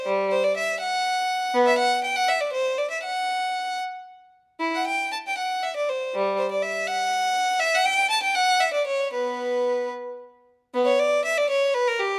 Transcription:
0.06 G3
0.32 C5
0.44 D5
0.57 E5
0.80 F#5
1.54 B3
1.66 E5
1.78 F#5
2.04 G5
2.16 F#5
2.28 E5
2.40 D5
2.53 C5
2.78 D5
2.91 E5
3.04 F#5
4.60 E4
4.75 F#5
4.87 G5
5.12 A5
5.27 G5
5.38 F#5
5.63 E5
5.76 D5
5.89 C5
6.15 G3
6.38 C5
6.51 D5
6.62 E5
6.87 F#5
7.59 E5
7.74 F#5
7.85 G5
8.10 A5
8.23 G5
8.35 F#5
8.60 E5
8.73 D5
8.87 C#5
9.13 B3 B4
10.74 B3
10.85 C#5
10.99 D5
11.25 E5
11.38 D5
11.50 C#5
11.74 B4
11.88 A#4
11.99 G4

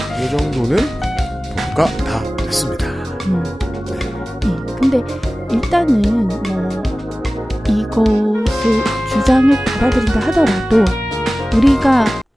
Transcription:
Already playing: D#3 G3 A#3 C#4 F4
0.00 G1
0.10 F5
0.23 closed hi-hat, tambourine
0.37 G#1 D#3 G#3 A#3 C4 F#4, kick, closed hi-hat, tambourine
0.52 snare
0.64 closed hi-hat, tambourine
0.77 F#1 D#5, kick, snare, clap, closed hi-hat, tambourine
1.02 A#1 F#5, kick, closed hi-hat, tambourine
1.17 C2 F5, kick, closed hi-hat, tambourine
1.44 closed hi-hat, tambourine
1.58 C2 F#5, snare, clap, tambourine
1.72 mid tom
1.78 C5
1.84 A#4, snare, tambourine
1.98 C#2 C#3 F3 C4 C#4 D#4 F4 G#4 C5, kick, closed hi-hat
2.12 cross-stick
2.23 C4 C#4 F4 G#4, closed hi-hat
2.38 G#1, kick, cross-stick, closed hi-hat
2.51 C4 C#4 F4 G#4
2.64 closed hi-hat
2.79 F1 F3 B3 C#4 D#4 F4 G#4, kick, closed hi-hat
3.05 B3 C#4 F4 A#4, closed hi-hat
3.20 F1, cross-stick, closed hi-hat
3.32 B3 C#4 F4 A#4
3.45 closed hi-hat
3.60 F#1 G#3 A#3 C#4 F4 F#4 A#4, kick, closed hi-hat
3.74 cross-stick
3.86 C#4 F4 F#4 C5, closed hi-hat
4.01 A#1, kick, cross-stick, closed hi-hat
4.14 C#4 F4 F#4 A#4
4.26 G#1, closed hi-hat
4.41 A#1 A#2 G#3 C4 D4 F4 G#4 A#4, kick, closed hi-hat
4.67 D4 F4 G#4 C5, closed hi-hat
4.82 F1, cross-stick, closed hi-hat
4.95 D4 F4 G#4 C5
5.08 D#4 C5, cross-stick, closed hi-hat
5.23 F#1 F#3 C#4 D#4 F4 F#4 A#4, kick, closed hi-hat
5.48 C#4 D#4 F#4 G#4, closed hi-hat
5.63 A#1, kick, cross-stick, closed hi-hat
5.75 C#4 D#4 F#4 A#4
5.87 C2, closed hi-hat
6.03 A#1 C#4 D#4 F#4 A#4, kick, closed hi-hat
6.28 C#4 D#4 F#4 G#4, closed hi-hat
6.44 G1 C#4 D#4 G#4, cross-stick, closed hi-hat
6.54 C#4 D#4 F#4 A#4
6.70 cross-stick, closed hi-hat
6.83 G#1 G#2 A#3 C4 D#4 F#4 G#4, kick, closed hi-hat
6.99 cross-stick
7.08 C4 D#4 F#4 G#4, closed hi-hat
7.25 A#1 A#4, kick, cross-stick, closed hi-hat
7.36 C4 D#4 F#4 G#4
7.50 G#1 C4 D#4 G#4, kick, closed hi-hat
7.64 C2 C4 D#4 F#4 G#4, kick, closed hi-hat
7.89 C4 D#4 F#4 G#4, closed hi-hat
8.06 kick, crash
8.34 A#4
8.44 C#2 C#3 C4 C#4 F4 G#4 C5, kick, crash, tambourine
8.49 F4 G#4 C5
8.60 snare
8.72 closed hi-hat, tambourine
8.77 C4 C#4 F4 G#4 C5
8.86 G#1, snare, clap, closed hi-hat, tambourine
9.11 C4 C#4 F4 G#4 C5, closed hi-hat, tambourine
9.26 F1 B3 C#4 G#4, kick, closed hi-hat, tambourine
9.50 F#1 B3 C#4 F4 G#4 B4, closed hi-hat, tambourine
9.67 F1, snare, clap, closed hi-hat, tambourine
9.78 B3 C#4 F4 G#4 A#4
9.91 kick, snare, closed hi-hat, tambourine
10.06 F#1 A#3 C#4 F4 F#4 A#4, kick, closed hi-hat, tambourine
10.20 snare
10.32 closed hi-hat, tambourine
10.39 A#3 C#4 F4 F#4 A#4
10.47 G#1, snare, clap, closed hi-hat, tambourine
10.71 A#3 C#4 F4 F#4 A#4, closed hi-hat, tambourine
10.86 A#1 A#2 D4 F4 A#4, kick, closed hi-hat, tambourine
11.10 D2 A#3 D4 F4 G#4 A#4, closed hi-hat, tambourine
11.27 F1, snare, clap, closed hi-hat, tambourine
11.39 A#3 D4 F4 G#4 C5
11.51 D#4 C5, kick, snare, closed hi-hat, tambourine
11.65 F#1 A#3 C#4 D#4 F#4 A#4, kick, closed hi-hat, tambourine
11.80 snare
11.92 closed hi-hat, tambourine
11.98 A#3 C#4 D#4 F#4 G#4
12.06 A#1, snare, clap, closed hi-hat, tambourine

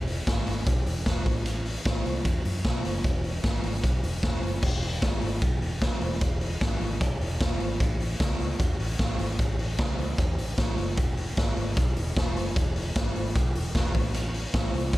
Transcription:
Already playing: E1
0.07 open hi-hat
0.27 G#1, kick, snare, hi-hat pedal, ride
0.47 G#1, open hi-hat
0.67 B1, kick, hi-hat pedal, ride
0.86 E1, open hi-hat
1.06 E1, kick, snare, hi-hat pedal, ride
1.26 A1, kick, open hi-hat
1.46 hi-hat pedal, ride
1.66 open hi-hat
1.85 A1, kick, snare, hi-hat pedal, ride
2.05 C2, open hi-hat
2.25 E2, kick, hi-hat pedal, ride
2.45 F#2, open hi-hat
2.65 B1, kick, snare, hi-hat pedal, ride
2.84 F#1, open hi-hat
3.04 E1, kick, hi-hat pedal, ride
3.24 open hi-hat
3.44 G#1, kick, snare, hi-hat pedal, ride
3.64 G#1, open hi-hat
3.84 B1, kick, hi-hat pedal, ride
4.03 E1, open hi-hat
4.23 E1, kick, snare, hi-hat pedal, ride
4.43 F#1, open hi-hat
4.63 E1, kick, crash
4.82 open hi-hat
5.02 G#1, kick, snare, hi-hat pedal, ride
5.21 G#1, open hi-hat
5.42 B1, kick, hi-hat pedal, ride
5.62 E1, open hi-hat
5.82 kick, snare, hi-hat pedal, ride
6.01 E1, open hi-hat
6.21 E1, kick, hi-hat pedal, ride
6.41 open hi-hat
6.61 G#1, kick, snare, hi-hat pedal, ride
6.81 G#1, open hi-hat
7.01 B1, kick, hi-hat pedal, ride
7.21 E1, open hi-hat
7.41 E1, kick, snare, hi-hat pedal, ride
7.60 G#1, open hi-hat
7.80 A1, kick, hi-hat pedal, ride
8.00 open hi-hat
8.20 C#2, kick, snare, hi-hat pedal, ride
8.40 C#2, open hi-hat
8.60 E2, kick, hi-hat pedal, ride
8.79 A1, open hi-hat
8.99 A1, kick, snare, hi-hat pedal, ride
9.19 G#1, open hi-hat
9.39 A1, kick, hi-hat pedal, ride
9.59 open hi-hat
9.78 C#2, kick, snare, hi-hat pedal, ride
9.98 C#2, open hi-hat
10.18 E2, kick, hi-hat pedal, ride
10.38 A1, open hi-hat
10.58 A1, kick, snare, hi-hat pedal, ride
10.78 F#1, open hi-hat
10.97 E1, kick, hi-hat pedal, ride
11.17 open hi-hat
11.37 G#1, kick, snare, hi-hat pedal, ride
11.57 G#1, open hi-hat
11.77 B1, kick, hi-hat pedal, ride
11.96 E1, open hi-hat
12.17 E1, kick, snare, hi-hat pedal, ride
12.36 F#1, open hi-hat
12.56 E1, kick, hi-hat pedal, ride
12.76 open hi-hat
12.96 G#1, kick, snare, hi-hat pedal, ride
13.16 G#1, open hi-hat
13.36 B1, kick, hi-hat pedal, ride
13.55 E1, open hi-hat
13.75 E1, kick, snare, hi-hat pedal, ride
13.95 A1, kick, open hi-hat
14.14 hi-hat pedal, ride
14.34 open hi-hat
14.54 A1, kick, snare, hi-hat pedal, ride
14.74 C2, open hi-hat
14.93 E2, kick, hi-hat pedal, ride

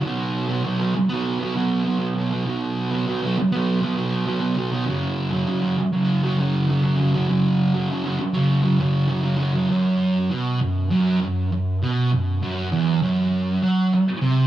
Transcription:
0.04 B2 F#3 B3
0.49 F#3 B3
0.64 B2 F#3 B3
0.78 B3
0.83 F#3
0.95 muted distorted electric guitar stroke
1.09 F#3 B3
1.40 F#3 B3
1.55 B2 F#3 B3
1.85 B2 F#3 B3
1.99 F#3 B3
2.14 B2 F#3 B3
2.30 B3
2.34 F#3
2.45 B2 F#3
2.49 B3
2.91 F#3 B3
3.07 B2 F#3 B3
3.22 F#3 B3
3.38 muted distorted electric guitar stroke
3.52 F#3 B3
3.81 F#3 B3
3.95 B2 F#3 B3
4.25 B2 F#3 B3
4.40 F#3 B3
4.55 B2 F#3 B3
4.71 F#3 B3
4.86 F#2 C#3 F#3
5.31 C#3 F#3
5.46 F#2 C#3 F#3
5.61 C#3 F#3
5.77 muted distorted electric guitar stroke
5.92 C#3 F#3
6.23 C#3 F#3
6.37 F#2 C#3 F#3
6.67 F#2 C#3 F#3
6.82 C#3 F#3
6.97 F#2 C#3
7.01 F#3
7.13 C#3 F#3
7.28 F#2 C#3 F#3
7.74 C#3 F#3
7.89 F#2 C#3
7.93 F#3
8.04 C#3 F#3
8.19 muted distorted electric guitar stroke
8.33 C#3 F#3
8.63 C#3 F#3
8.78 F#2 C#3 F#3
9.08 F#2 C#3 F#3
9.23 C#3 F#3
9.37 F#2 C#3
9.41 F#3
9.54 C#3 F#3
9.70 F#2
10.31 B2
10.61 F#2
10.91 F#2
11.21 F#2
11.52 F#2
11.82 B2
12.12 F#2
12.42 F#2
12.72 E2
13.02 F#2
13.62 F#3
13.93 muted distorted electric guitar stroke
14.22 C3

